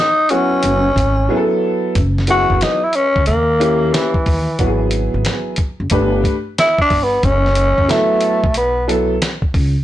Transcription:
0.00 0.32 D#4 loud
0.29 0.81 F#3 medium
0.29 0.81 B3 medium
0.29 1.62 C#4 loud
0.29 0.81 E4 medium
0.29 0.81 F#4 medium
0.29 closed hi-hat medium
0.63 0.94 F#1 loud
0.63 closed hi-hat medium
0.96 1.27 G#1 medium
0.96 kick medium
0.96 closed hi-hat medium
1.29 1.95 F#3 medium
1.29 1.96 B3 medium
1.29 1.96 E4 medium
1.29 1.38 G#4 medium
1.36 1.99 A4 medium
1.95 2.46 F#1 loud
1.95 kick medium
1.95 closed hi-hat medium
2.18 snare soft
2.27 2.78 F#3 medium
2.27 2.78 B3 medium
2.27 2.79 E4 medium
2.27 2.64 F#4 loud
2.27 2.79 G#4 medium
2.27 closed hi-hat medium
2.50 2.61 F#1 medium
2.50 kick medium
2.61 2.85 D#4 loud
2.61 snare loud
2.61 closed hi-hat medium
2.84 2.97 E4 medium
2.93 3.27 C#4 loud
2.93 closed hi-hat medium
3.16 3.27 C#2 medium
3.16 kick medium
3.26 3.90 D#2 medium
3.26 3.95 A#3 medium
3.26 closed hi-hat medium
3.59 4.10 A#3 medium
3.59 4.10 C#4 medium
3.59 4.10 E4 medium
3.59 4.10 G4 medium
3.59 closed hi-hat medium
3.93 4.92 E3 medium
3.93 snare loud
3.93 closed hi-hat medium
4.14 kick medium
4.26 4.46 D#2 medium
4.26 kick loud
4.26 open hi-hat medium
4.59 5.10 G#1 medium
4.59 5.53 F#3 medium
4.59 5.54 B3 medium
4.59 5.54 E4 medium
4.59 4.68 F#4 medium
4.59 kick loud
4.59 closed hi-hat medium
4.66 5.57 G#4 medium
4.91 closed hi-hat medium
5.14 5.25 G#1 medium
5.25 snare loud
5.25 closed hi-hat medium
5.56 kick medium
5.56 closed hi-hat medium
5.80 5.90 F#1 medium
5.90 6.22 G1 loud
5.90 6.33 A3 medium
5.90 6.33 D4 medium
5.90 6.33 G4 medium
5.90 6.33 B4 medium
5.90 kick loud
5.90 closed hi-hat medium
6.24 kick medium
6.24 closed hi-hat medium
6.58 6.79 E4 loud
6.58 snare loud
6.58 closed hi-hat medium
6.79 7.05 D4 loud
6.79 kick medium
6.90 7.21 G1 medium
6.90 kick loud
6.90 open hi-hat medium
7.03 7.26 B3 medium
7.23 7.74 F#1 loud
7.23 7.92 C#4 loud
7.23 kick loud
7.23 closed hi-hat medium
7.46 snare soft
7.55 closed hi-hat medium
7.78 7.89 F#1 medium
7.78 kick medium
7.88 8.39 F#3 medium
7.88 8.56 A3 medium
7.88 8.39 B3 medium
7.88 8.39 E4 medium
7.88 8.39 A4 medium
7.88 snare loud
7.88 closed hi-hat medium
8.21 closed hi-hat medium
8.44 9.17 B1 medium
8.44 kick medium
8.54 8.87 B3 medium
8.54 closed hi-hat medium
8.88 9.14 F#3 medium
8.88 9.14 B3 medium
8.88 9.14 E4 medium
8.88 9.14 A4 medium
8.88 closed hi-hat medium
9.22 snare loud
9.22 closed hi-hat medium
9.42 kick medium
9.54 9.74 C#2 medium
9.54 kick loud
9.54 open hi-hat medium

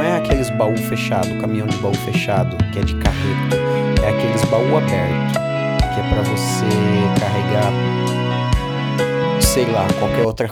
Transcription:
0.00 0.28 B2 medium
0.00 0.74 A3 soft
0.00 1.22 E4 medium
0.00 1.67 F#4 medium
0.00 0.32 D#5 medium
0.29 3.04 B2 medium
0.29 2.55 E5 medium
0.29 kick medium
0.29 closed hi-hat medium
0.75 2.58 A3 soft
0.75 closed hi-hat soft
1.23 2.14 E4 soft
1.23 closed hi-hat medium
1.68 3.14 F#4 soft
1.68 snare soft
1.93 snare soft
2.14 3.96 E4 soft
2.14 high tom medium
2.37 mid tom medium
2.60 3.14 A3 soft
2.60 mid tom medium
2.83 floor tom medium
3.05 4.41 C#3 medium
3.05 5.76 G#3 medium
3.05 10.25 C#4 medium
3.05 5.77 E4 medium
3.05 10.25 B4 medium
3.05 kick medium
3.05 crash medium
3.27 4.65 B3 medium
3.51 4.17 G#4 medium
3.51 3.98 B4 medium
3.51 closed hi-hat soft
3.73 5.09 G#3 medium
3.96 5.32 E4 medium
3.96 4.40 C#5 medium
3.96 kick medium
3.96 closed hi-hat medium
4.19 4.86 G#4 medium
4.42 5.79 C#3 medium
4.42 5.36 C#5 medium
4.42 snare loud
4.42 closed hi-hat medium
4.65 6.03 B3 medium
4.87 5.55 G#4 medium
4.87 closed hi-hat soft
5.11 5.88 G#3 medium
5.33 5.88 E4 medium
5.33 5.82 E5 loud
5.33 closed hi-hat medium
5.56 5.88 G#4 medium
5.79 7.14 B2 medium
5.79 8.50 F#3 medium
5.79 8.50 D#4 medium
5.79 8.04 F#5 medium
5.79 kick loud
5.79 closed hi-hat medium
6.03 7.38 C#4 medium
6.25 6.93 F#4 medium
6.25 closed hi-hat soft
6.48 7.84 F#3 medium
6.71 8.06 D#4 medium
6.71 closed hi-hat medium
6.94 7.61 F#4 medium
7.15 8.52 B2 medium
7.15 snare loud
7.15 closed hi-hat medium
7.39 8.76 C#4 medium
7.62 8.30 F#4 medium
7.62 closed hi-hat soft
7.85 8.62 F#3 medium
8.07 8.62 D#4 medium
8.07 closed hi-hat medium
8.31 8.62 F#4 medium
8.51 9.89 C#3 medium
8.51 10.25 G#3 medium
8.51 10.25 E4 medium
8.51 kick medium
8.51 closed hi-hat medium
8.76 10.12 B3 medium
8.98 9.67 G#4 medium
8.98 9.45 B4 medium
8.98 closed hi-hat soft
9.22 10.25 E3 medium
9.43 10.25 E4 medium
9.43 9.54 C#5 medium
9.43 kick medium
9.43 closed hi-hat medium
9.69 10.25 G#4 medium
9.89 10.25 C#3 medium
9.89 10.25 C#5 medium
9.89 snare loud
9.89 closed hi-hat medium
10.14 10.25 B3 medium

